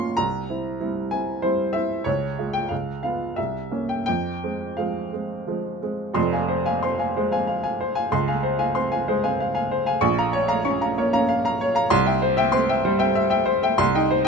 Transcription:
0.00 0.20 A#2 medium
0.00 0.21 A#3 soft
0.00 0.21 C#4 soft
0.00 0.21 F4 soft
0.00 0.21 G#5 medium
0.00 0.17 A#5 medium
0.00 0.18 C6 medium
0.00 0.21 C#6 medium
0.17 0.48 C2 medium
0.17 1.11 A#5 medium
0.49 0.77 C4 soft
0.49 0.78 E4 soft
0.80 1.09 G3 soft
0.80 1.09 C4 soft
0.80 1.09 E4 soft
1.11 1.41 C4 soft
1.11 1.41 E4 soft
1.11 1.43 G#5 medium
1.42 1.72 G3 soft
1.42 1.72 C4 soft
1.42 1.72 E4 soft
1.42 1.75 C5 medium
1.73 2.03 C4 soft
1.73 2.04 E4 soft
1.73 2.05 E5 medium
2.04 2.37 C#2 medium
2.04 2.53 C#5 medium
2.39 2.68 G#3 soft
2.39 2.68 F4 soft
2.53 2.70 G5 medium
2.69 3.03 C#2 soft
2.69 3.01 F5 medium
3.03 3.34 B3 soft
3.03 3.34 F4 soft
3.03 3.37 F5 medium
3.36 3.71 C2 soft
3.36 3.89 E5 medium
3.71 4.03 A#3 soft
3.71 4.03 C#4 soft
3.89 4.04 G5 medium
4.06 4.42 F2 medium
4.06 4.77 G5 medium
4.44 4.75 G#3 soft
4.44 4.75 C4 soft
4.77 5.10 F3 soft
4.77 5.10 G#3 soft
4.77 5.10 C4 soft
4.77 5.83 F5 medium
5.13 5.45 G#3 soft
5.13 5.45 C4 soft
5.47 5.79 F3 soft
5.47 5.79 G#3 soft
5.47 5.80 C4 soft
5.82 6.13 G#3 soft
5.82 6.13 C4 soft
6.14 8.05 F1 medium
6.14 8.05 F2 medium
6.14 6.42 C6 medium
6.33 6.47 F5 soft
6.33 6.48 G#5 medium
6.48 6.75 C5 medium
6.65 6.80 F5 medium
6.65 6.81 G#5 medium
6.83 7.09 C4 medium
6.83 7.09 C6 medium
6.99 7.13 F5 medium
6.99 7.14 G#5 medium
7.17 7.42 G#3 medium
7.17 7.42 C5 medium
7.32 7.57 C4 medium
7.32 7.46 F5 medium
7.32 7.46 G#5 medium
7.47 7.62 F5 medium
7.63 7.77 F5 medium
7.63 7.77 G#5 medium
7.80 8.05 C5 medium
7.95 8.10 F5 medium
7.95 8.09 G#5 medium
8.12 9.99 C#2 medium
8.12 8.37 C6 medium
8.28 8.42 F5 medium
8.28 8.42 G#5 medium
8.43 8.69 C5 medium
8.59 8.73 F5 medium
8.59 8.73 G#5 medium
8.75 9.01 C4 medium
8.75 9.01 C6 medium
8.92 9.06 F5 medium
8.92 9.06 G#5 medium
9.08 9.34 G#3 medium
9.08 9.33 C5 medium
9.24 9.49 C4 medium
9.24 9.38 F5 medium
9.24 9.38 G#5 medium
9.40 9.53 F5 medium
9.54 9.69 F5 medium
9.54 9.69 G#5 medium
9.71 9.96 C5 medium
9.86 10.01 F5 medium
9.86 10.01 G#5 medium
10.01 11.87 A#1 medium
10.01 10.27 C#6 medium
10.18 10.32 F5 medium
10.18 10.32 A#5 medium
10.33 10.59 C#5 medium
10.48 10.63 F5 medium
10.48 10.63 A#5 medium
10.65 10.91 C#4 medium
10.65 10.91 C#6 medium
10.81 10.96 F5 medium
10.81 10.96 A#5 medium
10.98 11.23 A#3 medium
10.98 11.23 C#5 medium
11.13 11.39 C#4 medium
11.13 11.27 F5 medium
11.13 11.28 A#5 medium
11.29 11.43 F5 medium
11.45 11.59 F5 medium
11.45 11.59 A#5 medium
11.61 11.86 C#5 medium
11.75 11.90 F5 medium
11.75 11.90 A#5 medium
11.90 13.73 C2 loud
11.90 12.16 C6 medium
12.06 12.21 E5 medium
12.06 12.21 G5 medium
12.22 12.47 C5 medium
12.37 12.52 E5 medium
12.37 12.52 G5 medium
12.52 12.78 C4 medium
12.52 12.78 C6 medium
12.69 12.83 E5 medium
12.69 12.83 G5 medium
12.85 13.09 G3 medium
12.85 13.09 C5 medium
12.99 13.24 C4 medium
12.99 13.13 E5 medium
12.99 13.14 G5 medium
13.15 13.29 E5 medium
13.30 13.45 E5 medium
13.30 13.45 G5 medium
13.46 13.71 C5 medium
13.63 13.77 E5 medium
13.63 13.77 G5 medium
13.78 14.27 C2 medium
13.78 14.03 C6 medium
13.95 14.19 D#4 medium
13.95 14.08 D#5 medium
13.95 14.08 G5 medium
14.11 14.27 C5 medium

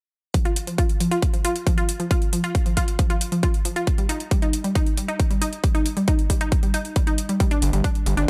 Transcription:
0.34 0.39 F3 medium
0.34 kick loud
0.34 closed hi-hat medium
0.45 0.50 F4 loud
0.45 closed hi-hat soft
0.56 closed hi-hat medium
0.67 0.72 F3 medium
0.67 closed hi-hat soft
0.78 0.83 F4 loud
0.78 kick loud
0.78 closed hi-hat medium
0.89 closed hi-hat soft
1.00 1.05 F3 medium
1.00 closed hi-hat medium
1.11 1.16 F4 medium
1.11 closed hi-hat soft
1.22 kick loud
1.22 closed hi-hat medium
1.34 1.38 F3 medium
1.34 closed hi-hat soft
1.45 1.49 F4 loud
1.45 closed hi-hat medium
1.56 closed hi-hat soft
1.67 1.71 F3 medium
1.67 kick loud
1.67 closed hi-hat medium
1.78 1.82 F4 medium
1.78 closed hi-hat soft
1.89 closed hi-hat medium
2.00 2.04 F3 medium
2.00 closed hi-hat soft
2.11 2.15 F4 loud
2.11 kick loud
2.11 closed hi-hat medium
2.22 closed hi-hat soft
2.33 2.37 F3 medium
2.33 closed hi-hat medium
2.44 2.48 F4 loud
2.44 closed hi-hat soft
2.55 kick loud
2.55 closed hi-hat medium
2.66 2.71 F3 medium
2.66 closed hi-hat soft
2.77 2.82 F4 medium
2.77 kick medium
2.77 closed hi-hat medium
2.88 closed hi-hat soft
2.99 3.04 F3 medium
2.99 kick loud
2.99 closed hi-hat medium
3.10 3.15 F4 medium
3.10 closed hi-hat soft
3.21 closed hi-hat medium
3.32 3.37 F3 medium
3.32 closed hi-hat soft
3.43 3.48 F4 medium
3.43 kick loud
3.43 closed hi-hat medium
3.54 closed hi-hat soft
3.65 3.70 F3 medium
3.65 closed hi-hat medium
3.76 3.81 F4 loud
3.76 closed hi-hat soft
3.87 kick loud
3.87 closed hi-hat medium
3.98 4.03 G3 medium
3.98 closed hi-hat soft
4.09 4.14 D#4 loud
4.09 closed hi-hat medium
4.20 closed hi-hat soft
4.31 4.36 G3 medium
4.31 kick loud
4.31 closed hi-hat medium
4.42 4.47 D#4 loud
4.42 closed hi-hat soft
4.53 closed hi-hat medium
4.64 4.69 G3 medium
4.64 closed hi-hat soft
4.75 4.80 D#4 loud
4.75 kick loud
4.75 closed hi-hat medium
4.86 closed hi-hat soft
4.97 5.02 G3 medium
4.97 closed hi-hat medium
5.08 5.13 D#4 medium
5.08 closed hi-hat soft
5.20 kick loud
5.20 closed hi-hat medium
5.30 5.35 G3 medium
5.30 closed hi-hat soft
5.42 5.46 D#4 medium
5.42 closed hi-hat medium
5.53 closed hi-hat soft
5.64 5.68 G3 medium
5.64 kick loud
5.64 closed hi-hat medium
5.75 5.79 D#4 loud
5.75 closed hi-hat soft
5.86 closed hi-hat medium
5.97 6.01 G3 medium
5.97 closed hi-hat soft
6.08 6.12 D#4 loud
6.08 kick loud
6.08 closed hi-hat medium
6.19 closed hi-hat soft
6.30 6.34 G3 medium
6.30 kick medium
6.30 closed hi-hat medium
6.41 6.46 D#4 medium
6.41 closed hi-hat soft
6.52 kick loud
6.52 closed hi-hat medium
6.63 6.68 G3 medium
6.63 closed hi-hat soft
6.74 6.79 D#4 loud
6.74 closed hi-hat medium
6.85 closed hi-hat soft
6.96 7.01 G3 medium
6.96 kick loud
6.96 closed hi-hat medium
7.07 7.12 D#4 medium
7.07 closed hi-hat soft
7.18 closed hi-hat medium
7.29 7.34 G3 medium
7.29 closed hi-hat soft
7.40 7.45 G3 medium
7.40 kick loud
7.40 closed hi-hat medium
7.51 7.56 D4 loud
7.51 closed hi-hat soft
7.62 7.71 G1 medium
7.62 closed hi-hat medium
7.73 7.82 G1 medium
7.73 7.78 G3 medium
7.73 closed hi-hat soft
7.84 7.89 D4 loud
7.84 kick loud
7.84 closed hi-hat medium
7.95 closed hi-hat soft
8.06 8.15 G1 medium
8.06 8.11 G3 medium
8.06 closed hi-hat medium
8.17 8.26 G1 medium
8.17 8.22 D4 loud
8.17 closed hi-hat soft

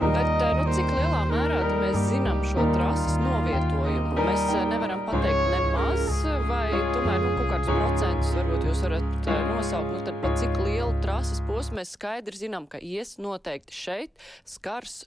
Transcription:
0.01 0.48 D#2 loud
0.01 0.93 A#2 medium
0.01 0.33 D#3 medium
0.01 0.94 G3 medium
0.01 0.34 A#3 medium
0.01 0.94 D#4 medium
0.01 0.34 D#4 medium
0.01 0.32 G4 medium
0.01 0.94 A#4 medium
0.01 0.68 D#5 loud
0.33 0.65 A#3 soft
0.33 0.65 D#4 soft
0.33 0.65 G4 medium
0.52 0.94 D#2 medium
0.65 0.97 D#3 medium
0.65 0.98 A#3 medium
0.65 0.97 D#4 medium
0.65 0.96 G4 medium
0.65 1.32 C5 loud
0.97 1.89 D#2 medium
0.97 1.28 A#3 soft
0.97 1.29 D#4 soft
0.97 1.29 G4 medium
1.29 1.61 D#3 medium
1.29 1.61 A#3 medium
1.29 1.61 D#4 medium
1.29 1.60 G4 medium
1.29 1.96 A#4 medium
1.61 2.31 G3 medium
1.61 1.92 A#3 soft
1.61 2.31 D#4 medium
1.61 1.93 D#4 medium
1.61 1.93 G4 soft
1.61 2.31 A#4 medium
1.93 2.23 G2 medium
1.93 2.25 D#3 medium
1.93 2.25 A#3 medium
1.93 2.25 D#4 medium
1.93 2.58 G4 medium
1.93 2.24 G4 medium
2.25 2.55 C#2 medium
2.25 2.56 A#3 soft
2.25 2.57 D#4 medium
2.25 2.57 G4 medium
2.56 3.03 D#2 loud
2.56 3.49 A#2 medium
2.56 2.89 D#3 medium
2.56 3.49 G3 medium
2.56 2.89 A#3 medium
2.56 3.50 D#4 medium
2.56 2.89 D#4 medium
2.56 4.45 F4 medium
2.56 2.87 G4 medium
2.56 3.50 A#4 medium
2.88 3.20 A#3 soft
2.88 3.21 D#4 soft
2.88 3.21 G4 medium
3.06 3.49 D#2 medium
3.21 3.53 D#3 medium
3.21 3.53 A#3 medium
3.21 3.53 D#4 medium
3.21 3.51 G4 medium
3.52 4.76 D#2 medium
3.52 3.84 A#3 soft
3.52 3.85 D#4 medium
3.52 3.85 G4 medium
3.52 3.82 G5 medium
3.84 4.16 D#3 medium
3.84 4.17 A#3 medium
3.84 4.17 D#4 medium
3.84 4.15 G4 medium
3.84 4.14 D#5 medium
4.16 4.86 G3 medium
4.16 4.48 A#3 soft
4.16 4.87 D#4 medium
4.16 4.48 D#4 medium
4.16 4.48 G4 medium
4.16 4.87 A#4 medium
4.16 4.46 G#5 medium
4.48 4.80 D#3 medium
4.48 4.81 A#3 medium
4.48 4.80 D#4 medium
4.48 4.79 G4 medium
4.48 4.78 G5 medium
4.80 5.13 A#3 soft
4.80 5.13 D#4 soft
4.80 5.12 G4 soft
4.80 5.10 A#5 medium
5.12 5.59 C#2 loud
5.12 6.04 G#2 medium
5.12 5.44 C#3 medium
5.12 5.44 F3 medium
5.12 6.05 G#3 medium
5.12 5.45 G#3 medium
5.12 5.44 C#4 medium
5.12 6.05 F4 medium
5.12 5.42 G#4 medium
5.12 6.05 C#5 medium
5.12 5.79 C#5 loud
5.44 5.76 G#3 soft
5.44 5.76 C#4 medium
5.44 5.76 G#4 medium
5.63 6.05 C#2 medium
5.76 6.08 C#3 medium
5.76 6.08 F3 medium
5.76 6.08 G#3 medium
5.76 6.08 C#4 medium
5.76 6.06 G#4 medium
5.76 6.10 A#4 loud
6.08 7.00 C#2 medium
6.08 6.39 G#3 soft
6.08 6.40 C#4 medium
6.08 6.40 G#4 medium
6.08 9.60 G#4 medium
6.39 6.72 F3 medium
6.39 6.72 G#3 medium
6.39 6.72 C#4 medium
6.39 6.70 G#4 medium
6.71 7.42 G#3 medium
6.71 7.04 C#4 medium
6.71 7.42 F4 medium
6.71 7.03 G#4 medium
6.71 7.42 C#5 medium
7.04 7.34 F2 medium
7.04 7.36 C#3 medium
7.04 7.36 F3 medium
7.04 7.36 G#3 medium
7.04 7.36 C#4 medium
7.04 7.34 G#4 medium
7.35 7.66 C2 medium
7.35 7.67 G#3 soft
7.35 7.67 C#4 soft
7.35 7.67 G#4 medium
7.67 8.14 C#2 loud
7.67 8.60 G#2 medium
7.67 7.99 C#3 medium
7.67 8.00 F3 medium
7.67 8.60 G#3 medium
7.67 8.00 G#3 medium
7.67 8.00 C#4 medium
7.67 7.75 D#4 medium
7.67 7.98 G#4 medium
7.67 8.61 C#5 medium
7.74 8.64 F4 medium
7.99 8.31 G#3 soft
7.99 8.32 C#4 medium
7.99 8.31 G#4 soft
8.18 8.60 C#2 medium
8.31 8.63 C#3 medium
8.31 8.64 F3 medium
8.31 8.64 G#3 medium
8.31 8.63 C#4 medium
8.31 8.61 G#4 medium
8.63 9.87 C#2 medium
8.63 8.95 G#3 soft
8.63 8.96 C#4 medium
8.63 8.95 G#4 medium
8.95 9.27 F3 medium
8.95 9.28 G#3 medium
8.95 9.27 C#4 medium
8.95 9.25 G#4 medium
9.26 9.97 G#3 medium
9.26 9.58 G#3 soft
9.26 9.59 C#4 medium
9.26 9.97 F4 medium
9.26 9.59 G#4 medium
9.26 9.97 C#5 medium
9.58 9.91 C#3 medium
9.58 9.91 F3 medium
9.58 9.91 G#3 medium
9.58 9.91 C#4 medium
9.58 9.89 G#4 medium
9.90 10.24 G#3 soft
9.90 10.23 C#4 medium
9.90 10.23 G#4 medium
10.23 10.83 C#2 medium
10.23 11.15 G#2 medium
10.23 11.16 G#3 medium
10.23 11.16 F4 medium
10.23 11.16 C#5 medium
10.87 11.76 C#2 medium

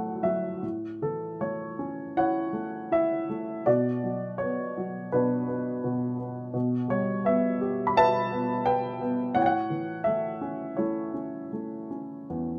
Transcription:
0.00 0.59 D2 medium
0.00 0.59 A2 medium
0.00 0.66 D3 medium
0.00 0.23 F#3 medium
0.00 0.62 A3 medium
0.00 0.22 F#5 medium
0.23 0.61 F#3 medium
0.23 0.60 E5 medium
0.63 3.63 A2 soft
1.02 2.51 E3 soft
1.02 1.38 A4 medium
1.41 2.51 A3 soft
1.41 2.17 C#5 medium
1.79 3.25 C#4 soft
2.17 2.90 E4 medium
2.17 3.64 C#5 medium
2.17 2.94 F#5 medium
2.53 3.28 A3 soft
2.92 3.64 E4 soft
2.92 3.63 E5 medium
3.30 3.66 A3 soft
3.66 5.12 B2 medium
3.66 5.09 F#4 medium
3.66 4.42 D5 medium
4.04 4.76 F#3 soft
4.38 5.46 B3 soft
4.38 5.08 C#5 medium
4.77 6.17 F#3 soft
5.12 5.82 B2 medium
5.12 6.51 D4 medium
5.12 6.16 B4 medium
5.48 6.17 B3 soft
5.84 6.52 B2 medium
6.18 6.53 B3 soft
6.54 9.32 B2 medium
6.88 8.26 G3 soft
6.88 7.26 C#5 medium
7.25 8.30 B3 medium
7.25 7.91 E5 medium
7.61 8.98 G4 medium
7.87 7.94 B5 medium
7.97 8.65 B4 medium
7.97 9.33 E5 medium
7.97 8.69 A5 loud
8.32 9.00 B3 soft
8.66 9.34 B4 medium
8.66 9.38 G5 medium
9.01 9.35 B3 medium
9.35 12.26 A2 medium
9.35 10.75 C#5 medium
9.35 9.42 F#5 medium
9.42 9.49 G5 medium
9.46 10.07 F#5 medium
9.70 11.11 E3 soft
10.04 10.77 A3 soft
10.04 10.79 E5 medium
10.41 11.13 C#4 soft
10.77 11.51 A3 medium
10.77 12.27 E4 soft
10.77 11.87 C#5 medium
11.14 11.89 C#4 soft
11.53 12.58 A3 soft
11.91 12.58 C#4 soft
12.30 12.58 E2 soft

